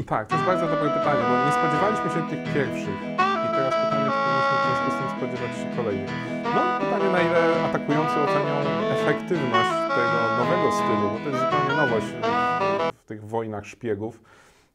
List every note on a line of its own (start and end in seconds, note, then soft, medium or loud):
0.29 0.48 E2 medium
0.29 0.48 B2 medium
0.29 0.48 E3 medium
0.29 0.49 G#3 medium
0.29 0.48 B3 medium
0.29 0.47 E4 medium
0.29 0.50 G4 medium
0.48 0.65 E3 soft
0.48 0.66 G#3 soft
0.48 0.67 B3 soft
0.48 0.66 E4 medium
0.48 0.67 E4 medium
0.66 0.84 E3 medium
0.66 0.84 G#3 medium
0.66 0.84 B3 medium
0.66 0.86 D4 medium
0.66 0.83 E4 medium
0.84 1.01 E3 soft
0.84 1.02 G#3 soft
0.84 1.02 B3 soft
0.84 1.02 E4 medium
0.84 1.06 E4 medium
1.01 1.20 E2 medium
1.01 1.20 B2 medium
1.01 1.20 E3 medium
1.01 1.20 G#3 medium
1.01 1.19 B3 medium
1.01 1.23 D4 loud
1.01 1.18 E4 medium
1.19 1.36 E3 medium
1.19 1.37 G#3 soft
1.19 1.38 B3 medium
1.19 2.26 B3 loud
1.19 1.38 E4 medium
1.37 1.55 E3 medium
1.37 1.56 G#3 medium
1.37 1.55 B3 medium
1.37 1.54 E4 medium
1.55 1.73 E3 soft
1.55 1.74 G#3 soft
1.55 1.74 B3 soft
1.55 1.74 E4 medium
1.73 1.92 E2 medium
1.73 1.92 B2 medium
1.73 1.92 E3 loud
1.73 1.93 G#3 loud
1.73 1.91 B3 loud
1.73 1.90 E4 loud
1.91 2.09 E3 soft
1.91 2.10 G#3 soft
1.91 2.10 B3 soft
1.91 2.10 E4 medium
2.10 2.28 E3 medium
2.10 2.29 G#3 medium
2.10 2.27 B3 medium
2.10 2.26 E4 medium
2.28 2.44 E3 soft
2.28 2.45 G#3 soft
2.28 2.45 B3 medium
2.28 2.46 E4 medium
2.45 2.64 E2 medium
2.45 2.64 B2 medium
2.45 2.64 E3 loud
2.45 2.64 G#3 medium
2.45 2.63 B3 loud
2.45 2.62 E4 medium
2.63 2.81 E3 medium
2.63 2.82 G#3 medium
2.63 2.82 B3 medium
2.63 2.82 E4 medium
2.82 3.00 E3 medium
2.82 3.01 G#3 medium
2.82 3.00 B3 medium
2.82 2.99 E4 medium
3.00 3.17 E3 medium
3.00 3.19 G#3 medium
3.00 3.19 B3 medium
3.00 3.18 E4 medium
3.18 3.36 A2 medium
3.18 3.36 E3 medium
3.18 3.37 A3 medium
3.18 3.36 C#4 medium
3.18 3.34 E4 medium
3.18 3.37 G4 loud
3.35 3.54 A3 soft
3.35 3.54 C#4 soft
3.35 3.54 E4 medium
3.35 3.52 E4 medium
3.53 3.72 E3 medium
3.53 3.73 A3 medium
3.53 3.73 C#4 medium
3.53 3.70 E4 medium
3.53 3.71 E4 medium
3.71 3.91 C#4 soft
3.71 3.89 E4 medium
3.71 3.91 E4 medium
3.76 3.90 A3 soft
3.90 4.08 A2 medium
3.90 4.09 E3 medium
3.90 4.09 A3 medium
3.90 4.09 C#4 medium
3.90 4.10 E4 medium
3.90 4.07 E4 medium
4.08 4.26 A3 soft
4.08 5.14 C#4 loud
4.08 4.27 C#4 soft
4.08 4.26 E4 medium
4.26 4.44 E3 medium
4.26 4.45 A3 medium
4.26 4.45 C#4 medium
4.26 4.43 E4 medium
4.44 4.63 A3 soft
4.44 4.63 C#4 medium
4.44 4.63 E4 medium
4.62 4.81 E2 medium
4.62 4.81 B2 loud
4.62 4.81 E3 loud
4.62 4.81 G#3 loud
4.62 4.80 B3 loud
4.62 4.79 E4 loud
4.80 4.97 E3 soft
4.80 4.99 G#3 soft
4.80 4.99 B3 medium
4.80 4.99 E4 medium
4.98 5.17 E3 medium
4.98 5.18 G#3 medium
4.98 5.17 B3 medium
4.98 5.16 E4 medium
5.17 5.34 E3 soft
5.17 5.35 G#3 soft
5.17 5.35 B3 medium
5.17 5.35 E4 medium
5.35 5.53 E2 medium
5.35 5.54 B2 medium
5.35 5.54 E3 medium
5.35 5.54 G#3 medium
5.35 5.53 B3 medium
5.35 5.52 E4 loud
5.54 5.70 E3 medium
5.54 5.71 G#3 medium
5.54 5.72 B3 medium
5.54 5.72 E4 medium
5.71 5.89 E3 medium
5.71 5.90 G#3 medium
5.71 5.89 B3 medium
5.71 5.88 E4 medium
5.89 6.06 E3 medium
5.89 6.07 G#3 medium
5.89 6.07 B3 medium
5.89 6.08 E4 medium
6.07 6.25 E2 medium
6.07 6.26 B2 medium
6.07 6.26 E3 medium
6.07 6.26 G#3 loud
6.07 6.24 B3 loud
6.07 6.24 E4 loud
6.25 6.43 E3 medium
6.25 6.44 G#3 soft
6.25 6.44 B3 medium
6.25 6.43 E4 medium
6.43 6.62 E2 medium
6.43 6.62 B2 medium
6.43 6.62 E3 medium
6.43 6.62 G#3 medium
6.43 6.79 B3 medium
6.43 6.61 B3 medium
6.43 6.60 E4 medium
6.61 6.78 E3 soft
6.61 6.80 G#3 medium
6.61 6.80 B3 medium
6.61 6.80 E4 soft
6.80 6.98 E3 medium
6.80 6.98 G3 medium
6.80 6.98 G#3 medium
6.80 6.98 B3 medium
6.80 6.96 E4 medium
6.97 7.16 E3 medium
6.97 7.16 E3 soft
6.97 7.16 G#3 soft
6.97 7.16 B3 medium
6.97 7.16 E4 medium
7.16 7.34 E2 medium
7.16 7.34 B2 medium
7.16 7.34 E3 medium
7.16 7.35 E3 medium
7.16 7.35 G#3 medium
7.16 7.34 B3 medium
7.16 7.33 E4 medium
7.34 7.70 E3 loud
7.34 7.52 E3 soft
7.34 7.53 G#3 medium
7.34 7.53 B3 medium
7.34 7.53 E4 medium
7.53 7.71 E2 medium
7.53 7.71 B2 medium
7.53 7.71 E3 medium
7.53 7.71 G#3 medium
7.53 7.71 B3 medium
7.53 7.70 E4 medium
7.71 7.89 E3 soft
7.71 7.89 G#3 soft
7.71 7.90 B3 soft
7.71 7.89 E4 medium
7.89 8.07 E2 medium
7.89 8.07 B2 medium
7.89 8.08 E3 medium
7.89 8.08 G#3 medium
7.89 8.25 B3 medium
7.89 8.08 B3 medium
7.89 8.06 E4 medium
8.08 8.24 E3 soft
8.08 8.26 G#3 soft
8.08 8.26 B3 medium
8.08 8.26 E4 soft
8.26 8.44 E3 medium
8.26 8.46 G3 medium
8.26 8.44 G#3 medium
8.26 8.43 B3 medium
8.26 8.42 E4 medium
8.43 8.61 E3 medium
8.43 8.61 G#3 soft
8.43 8.62 B3 medium
8.43 8.62 E4 medium
8.61 8.80 E2 medium
8.61 8.80 B2 medium
8.61 8.80 E3 medium
8.61 8.82 E3 medium
8.61 8.80 G#3 medium
8.61 8.79 B3 medium
8.61 8.78 E4 medium
8.79 8.97 E3 soft
8.79 8.99 G#3 soft
8.79 9.15 A3 loud
8.79 8.98 B3 medium
8.79 8.98 E4 medium
8.98 9.16 A2 medium
8.98 9.16 E3 medium
8.98 9.17 A3 medium
8.98 9.16 C#4 medium
8.98 9.14 E4 medium
9.15 9.34 A3 soft
9.15 9.34 C#4 soft
9.15 9.34 E4 medium
9.34 9.52 A2 medium
9.34 9.52 E3 medium
9.34 9.53 A3 medium
9.34 9.51 C#4 medium
9.34 9.50 E4 medium
9.51 9.69 A3 soft
9.51 9.70 C#4 soft
9.51 9.70 E4 medium
9.51 9.72 F#4 loud
9.69 9.88 E3 medium
9.69 9.88 A3 medium
9.69 9.87 C#4 medium
9.69 9.88 E4 medium
9.69 9.85 E4 medium
9.87 10.06 A3 soft
9.87 10.06 C#4 medium
9.87 10.44 C#4 medium
9.87 10.06 E4 medium
10.06 10.24 A2 medium
10.06 10.25 E3 medium
10.06 10.25 A3 medium
10.06 10.24 C#4 medium
10.06 10.23 E4 medium
10.24 10.42 A3 soft
10.24 10.43 C#4 medium
10.24 10.43 E4 medium
10.42 10.60 E2 medium
10.42 10.60 B2 medium
10.42 10.61 E3 medium
10.42 10.61 G#3 medium
10.42 11.13 G#3 medium
10.42 10.59 B3 medium
10.42 10.58 E4 medium
10.59 10.77 E3 soft
10.59 10.78 G#3 soft
10.59 10.78 B3 soft
10.59 10.78 E4 soft
10.77 10.96 E2 medium
10.77 10.97 B2 medium
10.77 10.97 E3 medium
10.77 10.97 G#3 medium
10.77 10.96 B3 medium
10.77 10.95 E4 medium
10.96 11.12 E3 soft
10.96 11.14 G#3 medium
10.96 11.14 B3 medium
10.96 11.15 E4 medium
11.13 11.33 E3 medium
11.13 11.32 G#3 medium
11.13 11.31 B3 medium
11.13 11.30 E4 medium
11.32 11.49 E3 soft
11.32 11.50 G#3 soft
11.32 11.50 B3 medium
11.32 11.51 E4 soft
11.32 11.50 E4 loud
11.50 11.69 E2 medium
11.50 11.69 B2 medium
11.50 11.69 E3 medium
11.50 11.69 G#3 medium
11.50 11.68 B3 medium
11.50 11.67 E4 medium
11.50 11.69 F#4 medium
11.68 11.86 E3 soft
11.68 11.86 G#3 soft
11.68 11.87 B3 soft
11.68 11.87 E4 medium
11.68 11.87 B4 medium
11.86 12.05 E2 medium
11.86 12.06 B2 medium
11.86 12.06 E3 medium
11.86 12.06 G#3 medium
11.86 12.05 B3 medium
11.86 12.03 E4 medium
12.05 12.24 E3 soft
12.05 12.24 G#3 medium
12.05 12.24 B3 medium
12.05 12.24 E4 medium
12.23 12.42 E2 medium
12.23 12.43 B2 medium
12.23 12.43 E3 medium
12.23 12.43 G#3 medium
12.23 12.59 B3 medium
12.23 12.42 B3 medium
12.23 12.41 E4 medium
12.42 12.58 E3 soft
12.42 12.60 G#3 soft
12.42 12.60 B3 medium
12.42 12.60 E4 medium
12.60 12.78 E3 medium
12.60 12.78 G3 medium
12.60 12.79 G#3 medium
12.60 12.78 B3 medium
12.60 12.77 E4 medium
12.78 12.90 E3 medium
12.78 12.90 E3 soft
12.78 12.90 G#3 medium
12.78 12.90 B3 medium
12.78 12.90 E4 medium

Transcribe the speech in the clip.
Tak, to jest bardzo dobre pytanie, bo nie spodziewaliśmy się tych pierwszych. I teraz pytanie, czy powinniśmy w związku z tym spodziewać się kolejnych? No, pytanie, na ile atakujący ocenią efektywność tego nowego stylu, bo to jest zupełnie nowość w, w tych wojnach szpiegów.